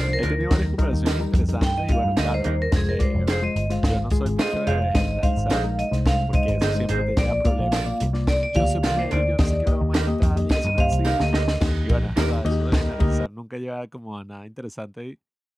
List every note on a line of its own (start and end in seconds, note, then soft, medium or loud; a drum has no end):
0.00 0.17 C2 loud
0.00 0.10 C5 medium
0.08 0.41 F3 medium
0.08 0.41 D4 medium
0.08 0.41 F4 medium
0.13 0.63 A#4 medium
0.23 0.45 D2 medium
0.23 0.31 D4 medium
0.23 0.31 F4 medium
0.23 0.31 A#4 medium
0.23 0.31 D5 medium
0.23 closed hi-hat medium
0.50 0.73 D#2 medium
0.50 0.72 G3 medium
0.50 0.72 D#4 medium
0.50 0.72 A#4 medium
0.50 kick loud
0.50 snare loud
0.50 closed hi-hat medium
0.50 tambourine medium
0.78 1.11 G3 medium
0.78 1.11 D#4 medium
0.78 1.11 A#4 loud
0.78 kick medium
0.78 closed hi-hat medium
0.93 1.25 D#2 medium
1.05 1.16 D#4 medium
1.05 1.16 G4 medium
1.05 1.16 A#4 medium
1.05 1.17 D#5 medium
1.05 snare loud
1.05 closed hi-hat loud
1.05 tambourine loud
1.20 1.42 G3 medium
1.20 1.42 D#4 medium
1.20 1.42 A#4 medium
1.34 1.55 F2 medium
1.34 kick loud
1.34 closed hi-hat medium
1.48 1.80 G3 medium
1.48 1.81 D#4 medium
1.48 1.81 A#4 medium
1.48 closed hi-hat medium
1.61 1.94 G2 medium
1.61 1.77 G5 loud
1.61 kick medium
1.61 snare loud
1.61 closed hi-hat medium
1.61 tambourine medium
1.78 1.91 D#5 medium
1.88 2.21 G3 medium
1.88 2.22 D#4 medium
1.88 2.22 F4 medium
1.88 2.19 F5 loud
1.88 kick medium
1.88 closed hi-hat medium
2.04 2.15 G2 medium
2.17 2.39 D2 medium
2.17 2.27 D#4 medium
2.17 2.27 G4 medium
2.17 2.28 A#4 medium
2.17 2.28 D#5 medium
2.17 2.33 D#5 medium
2.17 snare loud
2.17 closed hi-hat medium
2.17 tambourine medium
2.30 2.63 G3 medium
2.30 2.63 D#4 medium
2.30 2.64 A#4 medium
2.34 2.61 C5 medium
2.44 2.67 D#2 medium
2.44 2.53 D#4 medium
2.44 2.53 G4 medium
2.44 2.53 A#4 medium
2.44 2.53 D#5 medium
2.44 closed hi-hat medium
2.62 2.67 A#4 medium
2.71 2.94 F1 loud
2.71 2.94 G#3 medium
2.71 2.94 F4 medium
2.71 2.94 C5 medium
2.71 kick loud
2.71 snare loud
2.71 closed hi-hat medium
2.71 tambourine medium
2.76 2.89 G#4 medium
2.89 3.02 A#4 medium
2.99 3.32 G#3 medium
2.99 3.33 F4 medium
2.99 3.15 C5 medium
2.99 3.33 D5 medium
2.99 kick medium
2.99 closed hi-hat medium
3.15 3.47 F1 medium
3.28 3.38 F4 medium
3.28 3.38 G#4 medium
3.28 3.39 C5 loud
3.28 3.44 C5 medium
3.28 3.39 F5 medium
3.28 snare loud
3.28 closed hi-hat loud
3.28 tambourine medium
3.42 3.64 G#3 medium
3.42 3.64 F4 medium
3.42 3.64 C5 medium
3.42 3.72 D#5 medium
3.56 3.77 G1 medium
3.56 closed hi-hat medium
3.69 4.02 G#3 medium
3.69 4.02 F4 medium
3.69 4.02 C5 medium
3.69 3.97 F5 medium
3.69 snare soft
3.69 closed hi-hat medium
3.83 4.16 G#1 medium
3.83 kick medium
3.83 snare loud
3.83 closed hi-hat medium
3.83 tambourine medium
4.10 4.44 G#3 medium
4.10 4.44 F4 medium
4.10 4.44 G#4 loud
4.10 kick medium
4.10 closed hi-hat medium
4.25 4.36 G#1 medium
4.25 closed hi-hat medium
4.39 4.49 F4 medium
4.39 4.49 G#4 loud
4.39 4.50 C5 medium
4.39 4.69 D#5 loud
4.39 4.50 F5 medium
4.39 snare loud
4.39 closed hi-hat medium
4.39 tambourine medium
4.52 4.85 G#3 medium
4.52 4.85 F4 medium
4.52 4.86 C5 medium
4.52 muted picked electric bass stroke soft
4.67 4.89 F1 loud
4.67 4.75 F4 medium
4.67 4.75 G#4 medium
4.67 4.75 C5 medium
4.67 4.96 F5 medium
4.67 4.75 F5 medium
4.67 closed hi-hat medium
4.94 5.16 G#1 loud
4.94 5.16 G#3 medium
4.94 5.16 D#4 medium
4.94 5.17 C5 medium
4.94 5.23 D#5 loud
4.94 kick loud
4.94 snare loud
4.94 closed hi-hat loud
4.94 tambourine medium
5.22 5.55 G#3 medium
5.22 5.55 D#4 medium
5.22 5.55 C5 loud
5.22 5.80 F5 loud
5.22 kick medium
5.22 closed hi-hat medium
5.37 5.48 G#1 medium
5.50 5.82 A#1 medium
5.50 5.61 D#4 loud
5.50 5.61 G#4 loud
5.50 5.61 C5 loud
5.50 5.61 D#5 loud
5.50 snare loud
5.50 closed hi-hat loud
5.50 tambourine loud
5.64 5.86 G#3 medium
5.64 5.86 D#4 medium
5.64 5.86 A#4 medium
5.79 5.91 D#5 medium
5.79 closed hi-hat medium
5.91 6.03 C2 medium
5.91 6.24 G#3 medium
5.91 6.24 D#4 medium
5.91 6.24 C5 medium
5.91 snare soft
5.91 closed hi-hat medium
6.05 6.38 C2 medium
6.05 6.35 F5 loud
6.05 kick medium
6.05 snare loud
6.05 closed hi-hat medium
6.05 tambourine medium
6.33 6.66 G#3 medium
6.33 6.66 D#4 medium
6.33 6.66 C5 medium
6.33 6.92 D#5 medium
6.33 kick medium
6.33 closed hi-hat medium
6.48 6.59 G#1 loud
6.48 closed hi-hat medium
6.61 6.83 G1 loud
6.61 6.72 D#4 loud
6.61 6.72 G#4 loud
6.61 6.72 C5 loud
6.61 6.72 D#5 loud
6.61 snare loud
6.61 closed hi-hat medium
6.61 tambourine medium
6.75 7.07 G#3 medium
6.75 7.08 D#4 medium
6.75 7.08 C5 medium
6.89 7.11 G#1 medium
6.89 6.97 D#4 medium
6.89 6.97 G#4 medium
6.89 6.98 C5 medium
6.89 7.19 C5 medium
6.89 6.98 D#5 medium
6.89 closed hi-hat medium
7.16 7.39 A#1 loud
7.16 7.38 A#3 medium
7.16 7.39 F4 medium
7.16 7.39 D5 medium
7.16 7.44 D5 loud
7.16 kick loud
7.16 snare loud
7.16 closed hi-hat medium
7.16 tambourine medium
7.44 7.77 A#3 medium
7.44 7.77 F4 medium
7.44 7.78 D5 medium
7.44 7.98 F5 medium
7.44 kick medium
7.44 closed hi-hat medium
7.59 7.91 A#1 medium
7.72 7.82 D4 medium
7.72 7.83 F4 medium
7.72 7.83 A#4 medium
7.72 7.83 D5 medium
7.72 snare loud
7.72 closed hi-hat loud
7.72 tambourine loud
7.85 8.07 A#3 medium
7.85 8.08 F4 medium
7.85 8.08 D5 medium
8.00 8.44 C2 loud
8.00 closed hi-hat loud
8.13 8.46 A#3 medium
8.13 8.46 F4 medium
8.13 8.47 D5 medium
8.13 snare soft
8.27 8.42 D5 medium
8.27 kick medium
8.27 snare loud
8.27 closed hi-hat medium
8.27 tambourine medium
8.43 8.57 D5 loud
8.55 8.84 D2 medium
8.55 8.88 A#3 medium
8.55 8.88 F4 medium
8.55 8.88 G4 medium
8.55 8.99 F5 loud
8.55 kick medium
8.55 closed hi-hat medium
8.70 closed hi-hat medium
8.83 9.06 C2 loud
8.83 8.94 D4 medium
8.83 8.94 F4 medium
8.83 8.94 A#4 loud
8.83 8.94 D5 medium
8.83 snare loud
8.83 closed hi-hat medium
8.83 tambourine medium
8.96 9.30 A#3 medium
8.96 9.30 F4 medium
8.96 9.11 C5 medium
8.96 9.30 D5 medium
9.11 9.34 D2 loud
9.11 9.19 D4 medium
9.11 9.20 F4 medium
9.11 9.20 A#4 medium
9.11 9.20 D5 medium
9.11 9.64 D5 medium
9.11 closed hi-hat medium
9.39 9.61 D#2 loud
9.39 9.61 A#3 medium
9.39 9.61 G4 medium
9.39 9.61 D#5 loud
9.39 kick loud
9.39 snare loud
9.39 closed hi-hat medium
9.39 tambourine medium
9.66 9.99 A#3 medium
9.66 9.99 G4 medium
9.66 10.00 D#5 medium
9.66 kick medium
9.66 closed hi-hat medium
9.81 10.13 D#2 loud
9.94 10.04 D#4 medium
9.94 10.05 G4 medium
9.94 10.05 A#4 loud
9.94 10.05 D#5 loud
9.94 snare loud
9.94 closed hi-hat loud
9.94 tambourine loud
10.07 10.30 A#3 loud
10.07 10.30 G4 medium
10.07 10.30 D#5 loud
10.22 10.44 F2 loud
10.22 kick medium
10.22 closed hi-hat loud
10.36 10.69 A#3 medium
10.36 10.69 G4 medium
10.36 10.69 D#5 medium
10.36 closed hi-hat medium
10.49 10.65 D#5 loud
10.49 kick medium
10.49 snare loud
10.49 closed hi-hat medium
10.49 tambourine medium
10.65 10.75 G2 loud
10.65 10.79 D#5 medium
10.77 10.89 G2 medium
10.77 11.10 A#3 medium
10.77 11.10 G4 medium
10.77 11.11 C5 medium
10.77 11.22 F5 loud
10.77 kick medium
10.77 closed hi-hat medium
10.92 11.13 C2 medium
10.92 closed hi-hat medium
11.05 11.16 D#4 medium
11.05 11.16 G4 loud
11.05 11.16 A#4 loud
11.05 11.16 D#5 loud
11.05 snare medium
11.05 tambourine loud
11.19 11.31 D2 medium
11.19 11.52 A#3 medium
11.19 11.52 G4 medium
11.19 11.52 A#4 medium
11.19 11.60 D#5 medium
11.19 snare medium
11.33 11.55 D2 loud
11.33 11.41 D#4 medium
11.33 11.41 G4 medium
11.33 11.42 A#4 medium
11.33 11.42 D#5 medium
11.33 snare medium
11.48 snare medium
11.61 11.83 D#2 loud
11.61 12.05 A#3 medium
11.61 12.05 D#4 medium
11.61 12.04 G4 medium
11.61 12.05 D#5 medium
11.61 kick loud
11.61 snare loud
11.61 crash loud
11.61 tambourine medium
11.89 12.11 A#1 medium
11.89 kick loud
11.89 ride medium
12.16 12.39 D#2 medium
12.16 12.39 A#3 medium
12.16 12.27 D#4 loud
12.16 12.39 D#4 medium
12.16 12.27 G4 loud
12.16 12.39 G4 medium
12.16 12.27 A#4 medium
12.16 12.39 A#4 loud
12.16 12.28 D#5 loud
12.16 snare loud
12.16 ride medium
12.16 tambourine loud
12.45 12.88 D#2 medium
12.45 12.88 A#3 loud
12.45 12.88 D#4 medium
12.45 12.52 F#4 medium
12.45 12.88 D#5 loud
12.45 ride medium
12.51 12.91 G4 medium
12.72 13.26 G3 medium
12.72 13.26 D#4 medium
12.72 13.26 A#4 medium
12.72 kick loud
12.72 snare loud
12.72 ride medium
12.72 tambourine medium
13.00 13.22 D2 medium
13.00 13.26 A#3 medium
13.00 13.26 D#4 medium
13.00 13.26 G4 medium
13.00 13.26 D#5 medium
13.00 kick loud
13.00 ride medium